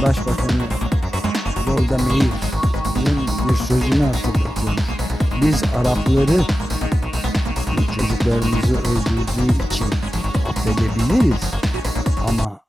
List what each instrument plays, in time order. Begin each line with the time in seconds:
Already playing: ambient pad G#3 D#4
0.06 sitar C#4, acid bass F#4, kick, closed hi-hat
0.17 analog synth bass A#1, sitar F#3, acid bass G#3, cross-stick, closed hi-hat
0.27 analog synth bass A#1, acid bass F3, sitar F#3, open hi-hat
0.38 analog synth bass A#1, sitar C#4, cross-stick, closed hi-hat
0.49 sitar F#3, acid bass F#3, kick, snare, closed hi-hat
0.60 analog synth bass A#1, sitar F#3, acid bass F#4, cross-stick, closed hi-hat
0.70 analog synth bass A#1, acid bass G#3, sitar C4, open hi-hat
0.81 analog synth bass A#1, sitar F#3, acid bass A#3, closed hi-hat
0.92 acid bass F#3, sitar A#3, kick, cross-stick, closed hi-hat
1.02 analog synth bass F#2, sitar F#3, closed hi-hat
1.13 analog synth bass F#2, sitar F#3, acid bass F#4, cross-stick, open hi-hat
1.24 analog synth bass F#2, acid bass G#3, sitar C4, snare, closed hi-hat
1.34 sitar F#3, acid bass F#4, cross-stick, snare, closed hi-hat
1.45 analog synth bass F#1, acid bass A#3, sitar C#4
1.56 analog synth bass F#1, sitar F#3, acid bass F#4, open hi-hat
1.67 analog synth bass F#1, acid bass F#3, sitar F#3, cross-stick, closed hi-hat
1.77 acid bass G#3, ambient pad G#3 D#4, sitar A#3, kick, cross-stick, closed hi-hat, tambourine
1.88 analog synth bass G#1, sitar D#3, closed hi-hat, tambourine
1.98 analog synth bass G#1, sitar D#3, acid bass G#3, cross-stick, open hi-hat, tambourine
2.10 analog synth bass G#1, acid bass G#3, sitar A#3, closed hi-hat, tambourine
2.20 sitar D#3, acid bass G#3, kick, cross-stick, snare, closed hi-hat, tambourine
2.31 analog synth bass G#1, sitar D#3, acid bass A#3, closed hi-hat, tambourine
2.42 analog synth bass G#1, acid bass F#3, sitar G#3, open hi-hat, tambourine
2.52 analog synth bass G#1, sitar D#3, cross-stick, closed hi-hat, tambourine
2.63 sitar F#3, acid bass G#3, kick, closed hi-hat, tambourine
2.73 analog synth bass G#1, sitar D#3, acid bass G#3, cross-stick, tambourine
2.85 analog synth bass G#1, sitar D#3, acid bass A#3, open hi-hat, tambourine
2.95 analog synth bass G#1, sitar F#3, acid bass B3, cross-stick, closed hi-hat, tambourine
3.05 sitar D#3, acid bass G#3, kick, snare, closed hi-hat, tambourine
3.17 analog synth bass A#1, sitar A#3, tambourine
3.27 analog synth bass A#1, sitar D#3, acid bass G#3, cross-stick, open hi-hat, tambourine
3.38 analog synth bass A#1, sitar D#3, acid bass G#3, closed hi-hat, tambourine
3.49 sitar G#3, acid bass G#3, kick, cross-stick, closed hi-hat, tambourine
3.59 analog synth bass B1, sitar G#2, acid bass A#3, closed hi-hat, tambourine
3.70 analog synth bass B1, sitar G#2, acid bass F#3, cross-stick, open hi-hat, tambourine
3.81 analog synth bass B1, sitar G#3, closed hi-hat, tambourine
3.92 sitar G#2, acid bass G#3, kick, snare, closed hi-hat, tambourine
4.02 analog synth bass B1, sitar G#2, acid bass G#3, cross-stick, closed hi-hat, tambourine
4.13 analog synth bass B1, sitar F#3, acid bass A#3, open hi-hat, tambourine
4.24 analog synth bass B1, sitar G#2, acid bass B3, cross-stick, closed hi-hat, tambourine
4.34 sitar D#3, acid bass G#3, kick, closed hi-hat, tambourine
4.45 analog synth bass A#1, sitar G#2, cross-stick, tambourine
4.56 analog synth bass G#1, sitar G#2, acid bass G#3, open hi-hat, tambourine
4.67 analog synth bass G#1, sitar E3, acid bass G#3, closed hi-hat, tambourine
4.77 sitar G#2, acid bass G#3, kick, cross-stick, snare, closed hi-hat, tambourine
4.88 analog synth bass B1, sitar G#3, acid bass A#3, tambourine
4.99 analog synth bass B1, sitar G#2, acid bass F#3, cross-stick, open hi-hat, tambourine
5.10 analog synth bass B1, sitar G#2, closed hi-hat, tambourine
5.20 acid bass G#3, sitar A#3, kick, cross-stick, closed hi-hat, tambourine
5.30 analog synth bass G#1, sitar D#3, acid bass G#3, closed hi-hat, tambourine
5.42 analog synth bass G#1, sitar D#3, acid bass A#3, open hi-hat, tambourine
5.52 analog synth bass G#1, sitar A#3, acid bass B3, cross-stick, closed hi-hat, tambourine
5.63 sitar D#3, acid bass G#3, kick, snare, closed hi-hat, tambourine
5.73 analog synth bass G#1, sitar D#3, cross-stick, closed hi-hat, tambourine
5.84 analog synth bass G#1, sitar G#3, acid bass G#3, open hi-hat, tambourine
5.95 analog synth bass G#1, sitar D#3, acid bass G#3, cross-stick, closed hi-hat, tambourine
6.06 sitar F#3, acid bass G#3, kick, closed hi-hat, tambourine
6.17 analog synth bass G#1, sitar D#3, acid bass A#3, tambourine
6.27 analog synth bass G#1, sitar D#3, acid bass F#3, cross-stick, open hi-hat, tambourine
6.38 analog synth bass G#1, sitar F#3, closed hi-hat, tambourine
6.49 sitar D#3, acid bass G#3, kick, cross-stick, snare, closed hi-hat, tambourine
6.60 analog synth bass A#1, acid bass G#3, sitar A#3, tambourine
6.70 analog synth bass A#1, sitar D#3, acid bass A#3, cross-stick, open hi-hat, tambourine
6.81 analog synth bass A#1, sitar D#3, acid bass B3, closed hi-hat, tambourine
6.92 acid bass G#3, sitar B3, kick, closed hi-hat, tambourine
7.02 analog synth bass B1, sitar D#3, cross-stick, closed hi-hat, tambourine
7.13 analog synth bass B1, sitar D#3, acid bass G#3, open hi-hat, tambourine
7.24 analog synth bass B1, acid bass G#3, sitar B3, cross-stick, closed hi-hat, tambourine
7.34 sitar D#3, acid bass G#3, kick, snare, closed hi-hat
7.45 analog synth bass B1, sitar D#3, acid bass A#3, cross-stick, closed hi-hat, tambourine
7.56 analog synth bass B1, acid bass F#3, sitar A#3, open hi-hat, tambourine
7.67 analog synth bass B1, sitar D#3, closed hi-hat, tambourine
7.77 acid bass G#3, sitar G#3, kick, cross-stick, closed hi-hat, tambourine
7.88 analog synth bass A#1, sitar D#3, acid bass G#3, tambourine
7.99 analog synth bass G#1, sitar D#3, acid bass G#3, cross-stick, open hi-hat, tambourine
8.10 analog synth bass G#1, acid bass G#3, sitar B3, closed hi-hat, tambourine
8.20 sitar D#3, acid bass G#3, kick, cross-stick, snare, closed hi-hat, tambourine
8.31 analog synth bass G#1, acid bass G#3, sitar C#4, tambourine
8.42 analog synth bass G#1, sitar D#3, acid bass G#3, open hi-hat, tambourine
8.52 analog synth bass G#1, sitar D#3, acid bass G#3, cross-stick, closed hi-hat
8.63 sitar C#4, acid bass F#4, kick, cross-stick, closed hi-hat, ride, tambourine
8.74 analog synth bass F#1, sitar F#3, acid bass G#3, closed hi-hat, tambourine
8.85 analog synth bass F#1, acid bass F3, sitar F#3, cross-stick, open hi-hat, ride, tambourine
8.95 analog synth bass F#1, sitar C#4, closed hi-hat, tambourine
9.05 sitar F#3, acid bass F#3, kick, cross-stick, snare, closed hi-hat, ride, tambourine
9.16 analog synth bass F#1, sitar F#3, acid bass F#4, closed hi-hat, tambourine
9.27 analog synth bass F#1, acid bass G#3, sitar C4, open hi-hat, ride, tambourine
9.38 analog synth bass F#1, sitar F#3, acid bass A#3, cross-stick, closed hi-hat, tambourine
9.49 acid bass F#3, sitar A#3, kick, closed hi-hat, ride, tambourine
9.60 analog synth bass F#1, sitar F#3, acid bass F#3, cross-stick, tambourine
9.70 analog synth bass F#1, sitar F#3, acid bass F#4, open hi-hat, ride, tambourine
9.81 analog synth bass F#1, sitar A#3, cross-stick, closed hi-hat, tambourine
9.92 sitar F#3, acid bass F#4, kick, snare, closed hi-hat, ride, tambourine
10.02 analog synth bass G#1, acid bass G#3, sitar C#4, tambourine
10.13 analog synth bass G#1, acid bass F3, sitar F#3, cross-stick, open hi-hat, ride, tambourine
10.24 analog synth bass G#1, sitar F#3, closed hi-hat, tambourine
10.34 acid bass F#3, sitar C#4, kick, cross-stick, closed hi-hat, ride, tambourine
10.45 analog synth bass A#1, sitar F#3, acid bass F#4, closed hi-hat, tambourine
10.56 analog synth bass A#1, sitar F#3, acid bass G#3, cross-stick, open hi-hat, ride, tambourine
10.66 analog synth bass A#1, acid bass A#3, sitar C#4, closed hi-hat, tambourine
10.77 sitar F#3, acid bass F#3, kick, snare, closed hi-hat, ride
10.88 analog synth bass A#1, acid bass F#3, sitar F#3, cross-stick, closed hi-hat, tambourine
10.99 analog synth bass A#1, sitar C4, acid bass F#4, open hi-hat, ride, tambourine
11.10 analog synth bass A#1, sitar F#3, cross-stick, closed hi-hat, tambourine
11.20 sitar A#3, acid bass F#4, kick, closed hi-hat, ride, tambourine
11.31 analog synth bass G#1, sitar F#3, acid bass G#3, cross-stick, tambourine
11.42 analog synth bass F#1, acid bass F3, sitar F#3, open hi-hat, ride, tambourine
11.52 analog synth bass F#1, sitar A#3, closed hi-hat, tambourine
11.63 acid bass F#3, sitar F#3, kick, cross-stick, snare, closed hi-hat, ride, tambourine
11.74 analog synth bass A#1, sitar C#4, acid bass F#4, tambourine
11.85 analog synth bass A#1, sitar F#3, acid bass G#3, cross-stick, open hi-hat, ride, tambourine
11.95 analog synth bass A#1, sitar F#3, acid bass A#3, closed hi-hat, tambourine
12.06 acid bass F#3, sitar C#4, kick, cross-stick, closed hi-hat, ride, tambourine
12.17 analog synth bass F#1, sitar C#3, acid bass F#3, closed hi-hat, tambourine
12.27 analog synth bass F#1, sitar C#3, acid bass F#4, open hi-hat, ride, tambourine
12.38 analog synth bass F#1, sitar C#4, cross-stick, closed hi-hat, tambourine